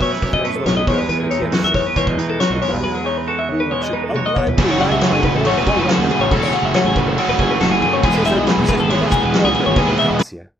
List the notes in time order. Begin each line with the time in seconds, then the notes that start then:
Already playing: E3 A3 B3
0.01 E4 C#5, kick, snare, open hi-hat
0.12 B4, snare
0.22 F#2 C#5, kick, closed hi-hat
0.33 D#5, kick
0.44 F#2 A3 B4, closed hi-hat
0.56 A4
0.66 B1 B3 C#5, snare, closed hi-hat
0.77 D#5
0.87 E2 G#3 C#5, kick, open hi-hat
0.98 B4
1.09 E2 B4, closed hi-hat
1.20 G#4
1.30 E3 D#4 C#5, closed hi-hat
1.42 E2 B4
1.52 F#4 A4, snare, closed hi-hat
1.64 E2 E5
1.74 C#5, kick, snare, open hi-hat
1.87 B4
1.96 E2 B2 G#3 C#5, kick, closed hi-hat
2.07 D#5, kick
2.17 E3 D#4 B4, closed hi-hat
2.30 A4
2.40 F#4 C#5, snare, closed hi-hat
2.50 B1 D#5
2.62 E2 G#3 C#5, open hi-hat
2.72 B1 B4
2.84 B4
2.95 G#4
3.05 E3 D#4 C#5
3.18 B4
3.28 F#4 A4
3.39 E5
3.49 C#5
3.60 B4
3.71 B2 G#3 C#5
3.82 D#5
3.93 D#4 B4
4.04 A4
4.14 F#4 C#5, high tom
4.26 D#5
4.36 E2 C#5, kick
4.47 B4, floor tom
4.58 F#1 F#2 C#3 F#3 A3 C#4 F#4 A4, kick, crash
4.70 C#5
4.80 F#5, crash
4.91 C#2 E5
5.01 C#5, snare, crash
5.12 F#1 G#4
5.23 B4, kick, crash
5.34 A1 A4
5.45 F#2 C#3 F#3 A3 C#4 F#4 C#5, crash
5.55 E1 B4
5.67 G#4, kick, crash
5.77 F#1 B4
5.89 A4, snare, crash
5.98 D#2 G#4, snare
6.11 G#4, crash
6.20 A1 C#5
6.31 E1 F#2 C#3 F#3 A3 C#4 F#4 A4, kick, crash
6.43 C#5
6.53 F#5, crash
6.63 F#1 E5
6.74 C#5, snare, crash
6.84 A1 G#4
6.96 B4, kick, crash
7.07 F#1 A4
7.17 F#2 C#3 F#3 A3 C#4 F#4 C#5, crash
7.28 E1 B4
7.39 F#1 G#4, kick, crash
7.51 B4
7.61 F#1 A4, snare, crash
7.71 G#4, snare
7.81 F#2 G#4, crash
7.93 C#5
8.03 E1 E3 G#3 B3 E4 G#4, kick, crash
8.14 B4
8.25 E5, crash
8.35 B1 D#5
8.47 B4, snare, crash
8.57 E1 G#4
8.69 B4, kick, crash
8.80 G#1 A4
8.90 E3 G#3 B3 E4 G#4 C#5, crash
9.01 D#2 B4
9.12 G#4, kick, crash
9.23 E1 B4
9.34 A4, snare, crash
9.44 C#2 G#4, snare
9.54 G#4, crash
9.66 G#1 C#5
9.76 D#2 E3 G#3 B3 E4 G#4, kick, crash
9.88 B4
9.98 E5, crash
10.10 E1 D#5
10.19 snare, crash